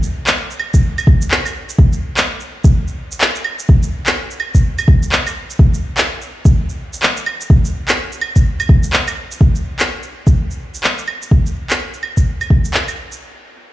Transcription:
0.03 shaker
0.27 clap, shaker
0.51 shaker
0.59 claves
0.74 kick, shaker
0.98 claves, shaker
1.07 kick
1.22 shaker
1.31 clap
1.45 claves, shaker
1.69 shaker
1.79 kick
1.93 shaker
2.17 clap, shaker
2.40 shaker
2.64 kick, shaker
2.88 shaker
3.12 shaker
3.21 clap
3.35 shaker
3.44 claves
3.59 shaker
3.69 kick
3.83 shaker
4.06 clap, shaker
4.31 shaker
4.40 claves
4.55 kick, shaker
4.79 claves, shaker
4.88 kick
5.03 shaker
5.12 clap
5.27 claves, shaker
5.50 shaker
5.59 kick
5.74 shaker
5.97 clap, shaker
6.22 shaker
6.45 kick, shaker
6.69 shaker
6.93 shaker
7.03 clap
7.17 shaker
7.26 claves
7.41 shaker
7.50 kick
7.65 shaker
7.88 clap, shaker
8.12 shaker
8.21 claves
8.36 kick, shaker
8.60 claves, shaker
8.69 kick
8.83 shaker
8.93 clap
9.08 claves, shaker
9.31 shaker
9.41 kick
9.55 shaker
9.79 clap, shaker
10.03 shaker
10.27 kick, shaker
10.51 shaker
10.74 shaker
10.84 clap
10.98 shaker
11.08 claves
11.22 shaker
11.31 kick
11.46 shaker
11.70 clap, shaker
11.94 shaker
12.03 claves
12.17 kick, shaker
12.41 claves, shaker
12.50 kick
12.64 shaker
12.74 clap
12.88 claves, shaker
13.12 shaker

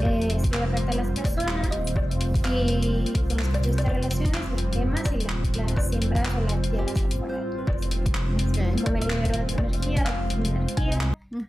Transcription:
Already playing: C4 F4 C5
0.05 F1 G3, kick, low woodblock
0.21 closed hi-hat
0.30 open hi-hat
0.44 kick, closed hi-hat
0.53 clap
0.77 open hi-hat
0.92 closed hi-hat
1.16 closed hi-hat
1.24 D#1, kick, open hi-hat, low woodblock
1.38 F5, closed hi-hat
1.48 clap
1.63 kick, closed hi-hat
1.71 D#5, open hi-hat
1.87 closed hi-hat
1.96 F1, kick, low woodblock
2.11 closed hi-hat
2.21 open hi-hat
2.34 kick, closed hi-hat
2.44 F5, clap
2.68 open hi-hat
2.83 closed hi-hat
3.06 closed hi-hat
3.15 C2, kick, open hi-hat
3.30 closed hi-hat
3.39 clap
3.54 closed hi-hat, low woodblock
3.63 open hi-hat
3.78 closed hi-hat, low woodblock
3.86 F1, kick, low woodblock
4.02 closed hi-hat
4.11 open hi-hat
4.25 kick, closed hi-hat
4.34 clap
4.58 open hi-hat
4.73 closed hi-hat
4.97 closed hi-hat
5.05 D#1, kick, open hi-hat, low woodblock
5.20 closed hi-hat
5.29 clap
5.44 kick, closed hi-hat
5.54 open hi-hat
5.68 closed hi-hat
5.76 F1, kick, low woodblock
5.92 closed hi-hat
6.02 open hi-hat
6.15 kick, closed hi-hat
6.25 clap
6.49 open hi-hat
6.64 closed hi-hat
6.88 closed hi-hat
6.96 G1, kick, open hi-hat
7.11 closed hi-hat
7.66 F1 G#3 C4 C5, kick, low woodblock
7.82 closed hi-hat
7.91 open hi-hat
8.06 kick, closed hi-hat
8.15 clap
8.39 open hi-hat
8.54 closed hi-hat
8.78 closed hi-hat
8.86 D#1, kick, open hi-hat, low woodblock
9.02 F5, closed hi-hat
9.10 clap
9.25 kick, closed hi-hat
9.34 open hi-hat
9.49 closed hi-hat
9.58 F1, kick, low woodblock
9.73 closed hi-hat
9.82 open hi-hat
9.96 kick, closed hi-hat
10.05 F5, clap
10.30 open hi-hat
10.45 closed hi-hat
10.68 closed hi-hat
10.77 C2 G#5, kick, open hi-hat
10.92 closed hi-hat
11.01 clap

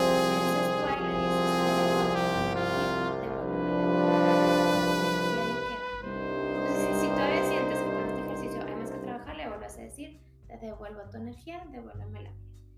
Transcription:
Already playing: C2 C3 F3 C4 G#4
0.96 C2 C3 F3 C4 G#4
2.15 G4
2.56 F4
3.41 G2 F3 D4 B4
6.03 C2 G2 G3 D#4 C5

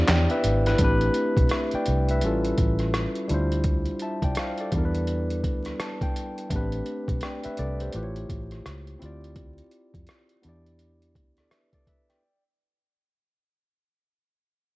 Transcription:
Already playing: B3 D4 E4 G4 D5
0.08 E2 D5 G5, snare, clap, closed hi-hat
0.30 B4 E5, closed hi-hat
0.44 G#1, closed hi-hat
0.66 E4 B4, snare, closed hi-hat
0.78 A1 A3 C4 D4, kick, closed hi-hat
0.83 G4 B4
1.01 closed hi-hat
1.14 closed hi-hat
1.37 B1, kick, closed hi-hat
1.49 E5, cross-stick, closed hi-hat
1.53 B4
1.71 D5 G5, muted fingered electric bass stroke, closed hi-hat
1.86 C2, closed hi-hat
2.09 B4 E5, closed hi-hat
2.21 A1 G3 C#4 E4, closed hi-hat
2.25 F4 A4
2.45 closed hi-hat
2.58 A1, kick, closed hi-hat
2.79 cross-stick, closed hi-hat
2.94 cross-stick, closed hi-hat
3.15 closed hi-hat
3.28 D2 G3 D4 E4, closed hi-hat
3.32 F4 C5
3.52 closed hi-hat
3.64 kick, closed hi-hat
3.86 closed hi-hat
3.99 E5 A5, closed hi-hat
4.22 C2 D5 G5, kick, closed hi-hat
4.35 cross-stick, closed hi-hat
4.39 C5 F5
4.58 A4 D5, closed hi-hat
4.72 E2 G3 B3 D4, kick, closed hi-hat
4.77 E4 A#4
4.85 B4
4.95 closed hi-hat
5.07 closed hi-hat
5.30 closed hi-hat
5.44 D2, kick, closed hi-hat
5.65 cross-stick, closed hi-hat
5.80 A5, cross-stick, closed hi-hat
6.01 G5, kick, closed hi-hat
6.16 closed hi-hat
6.38 closed hi-hat
6.49 A1 A3 B3 D4, kick, closed hi-hat
6.54 C4 G4 B4
6.72 closed hi-hat
6.86 closed hi-hat
7.08 B1, kick, closed hi-hat
7.21 D5 G5, cross-stick, closed hi-hat
7.44 B4 E5, muted fingered electric bass stroke, closed hi-hat
7.57 C2 A4 D5, closed hi-hat
7.80 G4 C5, closed hi-hat
7.93 A1 A3 E4 F4 G4, closed hi-hat
7.97 B4
8.03 C#5
8.16 closed hi-hat
8.29 A1, kick, closed hi-hat
8.51 cross-stick, closed hi-hat
8.66 C#2, cross-stick, closed hi-hat
8.87 closed hi-hat
8.99 D2 C4 E4 F4, closed hi-hat
9.04 G4 D5
9.24 closed hi-hat
9.36 kick, closed hi-hat
9.58 closed hi-hat
9.71 closed hi-hat
9.94 F2, kick, closed hi-hat
10.07 cross-stick, closed hi-hat
10.29 closed hi-hat
10.42 E2 B3 D4 E4, closed hi-hat
10.47 G4 D5
10.66 closed hi-hat
10.79 closed hi-hat
11.02 closed hi-hat
11.15 D2, kick, closed hi-hat
11.37 A4 D5, cross-stick, closed hi-hat
11.51 B4 E5, cross-stick, closed hi-hat
11.73 A4 D5, kick, closed hi-hat
11.87 B4 E5, kick, closed hi-hat
12.09 D5 G5, cross-stick, closed hi-hat

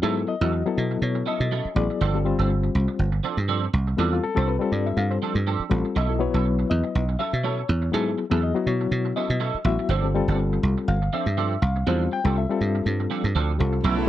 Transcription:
0.02 G#2 F#3 B3 C#4 E4 A4
0.27 D#5, muted clean electric guitar stroke
0.41 E2 F#3 B3 C#4 E4 F#4 A4
0.53 muted clean electric guitar stroke
0.66 F#3 B3 E4 A4, muted clean electric guitar stroke
0.78 B2
0.91 muted clean electric guitar stroke
1.02 B2 C#5
1.15 muted clean electric guitar stroke
1.26 F#3 C#4 E4 A4 D#5
1.40 B2, muted clean electric guitar stroke
1.51 F#3 C#4 E4 A4
1.65 muted slap bass stroke
1.75 A1 F#3 B3 E4 G#4 D5, muted clean electric guitar stroke
1.90 muted clean electric guitar stroke
2.01 G1 F3 C4 D4 A4
2.14 G3 C4 F4 A4
2.25 G3 C4 F4 C5, muted clean electric guitar stroke
2.39 G1 C4 D4 A4
2.50 muted clean electric guitar stroke
2.63 muted clean electric guitar stroke
2.75 C2
2.88 muted clean electric guitar stroke
2.99 G1
3.12 muted clean electric guitar stroke
3.23 F3 C4 D4 A4
3.37 G2, muted clean electric guitar stroke
3.48 F3 C4 D4 A4
3.73 C2, muted clean electric guitar stroke
3.87 muted clean electric guitar stroke
3.97 E2 F3 G3 C4 D4 F4 A4
4.13 F4
4.24 A4, muted clean electric guitar stroke
4.35 C2 G3 C4 D4 F4 A4 C5
4.48 B4, muted clean electric guitar stroke
4.59 G3 C4 F4 A4 C5, muted clean electric guitar stroke
4.72 G2 D5
4.86 E5, muted clean electric guitar stroke
4.97 G2 F5
5.10 C5, muted clean electric guitar stroke
5.22 F3 C4 D4 A4
5.35 G2, muted clean electric guitar stroke
5.47 F3 C4 D4 A4
5.59 muted slap bass stroke
5.69 A1 G3 C4 F4 A4, muted clean electric guitar stroke
5.85 muted clean electric guitar stroke
5.96 B1 F#3 C#4 E4 A4 D#5
6.08 F#3 B3 E4 A4
6.19 F#3 B3 E4 B4 C#5, muted clean electric guitar stroke
6.34 B1 C#4 E4 A4
6.46 muted clean electric guitar stroke
6.59 muted clean electric guitar stroke
6.70 E2 D#5
6.84 muted clean electric guitar stroke
6.95 B1
7.09 muted clean electric guitar stroke
7.19 F#3 C#4 E4 A4 E5
7.33 B2, muted clean electric guitar stroke
7.44 F#3 C#4 E4 A4 C#5
7.69 E2, muted clean electric guitar stroke
7.82 muted clean electric guitar stroke
7.92 G#2 F#3 B3 C#4 E4 G#4 A4
8.18 muted clean electric guitar stroke
8.30 E2 F#3 B3 C#4 E4 G#4 A4
8.42 D#5, muted clean electric guitar stroke
8.54 F#3 B3 E4 F#4, muted clean electric guitar stroke
8.67 B2 C#5
8.81 muted clean electric guitar stroke
8.91 B2
9.05 muted clean electric guitar stroke
9.16 F#3 C#4 E4 A4 D#5
9.30 B2, muted clean electric guitar stroke
9.40 F#3 C#4 E4 A4
9.54 muted slap bass stroke
9.65 A1 F#3 B3 E4 F#4 E5, muted clean electric guitar stroke
9.79 muted clean electric guitar stroke
9.89 G1 F3 C4 D4 A4 C5
10.03 G3 C4 F4 A4
10.14 G3 C4 F4 A4, muted clean electric guitar stroke
10.28 G1 C4 D4 A4
10.39 muted clean electric guitar stroke
10.53 muted clean electric guitar stroke
10.63 C2
10.78 muted clean electric guitar stroke
10.88 G1 F5
11.02 muted clean electric guitar stroke
11.13 F3 C4 D4 A4 E5
11.26 G2, muted clean electric guitar stroke
11.37 F3 C4 D4 A4
11.62 C2 F5, muted clean electric guitar stroke
11.76 muted clean electric guitar stroke
11.87 E2 F3 G3 C4 D4 F4 A4 C5
12.12 G5, muted clean electric guitar stroke
12.24 C2 G3 C4 D4 F4 A4
12.37 E5, muted clean electric guitar stroke
12.49 G3 C4 F4 A4, muted clean electric guitar stroke
12.61 G2
12.75 muted clean electric guitar stroke
12.86 G2
13.00 muted clean electric guitar stroke
13.10 F3 C4 D4 A4
13.24 G2, muted clean electric guitar stroke
13.35 D2 F3 C4 D4 A4
13.58 C2 G3 C4 F4 A4, muted clean electric guitar stroke
13.73 muted clean electric guitar stroke
13.84 B1 C#3 F#3 A3 B3 C#4 E4 A4
13.96 F#3 B3 E4 A4

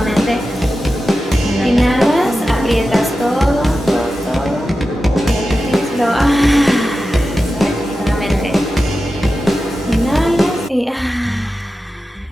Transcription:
0.16 snare, open hi-hat
0.40 open hi-hat
0.62 kick, open hi-hat
0.85 kick, open hi-hat
1.08 snare, open hi-hat
1.31 kick, crash
1.44 snare
1.78 kick, open hi-hat
2.01 snare, open hi-hat
2.24 open hi-hat
2.47 kick, open hi-hat
2.70 kick, open hi-hat
2.94 snare, open hi-hat
3.18 open hi-hat
3.41 kick, open hi-hat
3.65 kick, snare, open hi-hat
3.87 snare, open hi-hat
4.11 open hi-hat
4.34 kick
4.46 kick
4.69 kick
4.81 kick
5.04 kick
5.16 snare
5.27 kick, splash, crash
5.50 kick, open hi-hat
5.73 snare, open hi-hat
5.97 open hi-hat
6.20 kick, open hi-hat
6.43 kick, open hi-hat
6.67 snare, open hi-hat
6.91 open hi-hat
7.14 kick, open hi-hat
7.37 kick, snare, open hi-hat
7.61 snare, open hi-hat
7.84 open hi-hat
8.07 kick, open hi-hat
8.30 kick, open hi-hat
8.54 snare, open hi-hat
8.77 kick, crash
8.90 snare
9.23 kick, snare, open hi-hat
9.47 snare, open hi-hat
9.70 open hi-hat
9.92 kick, open hi-hat
10.16 kick, open hi-hat
10.39 snare, open hi-hat
10.62 open hi-hat

